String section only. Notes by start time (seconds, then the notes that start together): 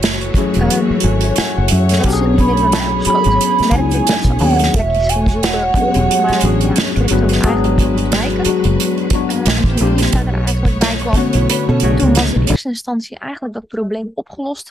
Already playing: E3 A3 F#4 C#5
2.04 B3 G#4
4.73 G#3 F#4 C#5
7.44 F#4 B4
9.46 A#3 G4 C5
10.14 A3 B3 C#5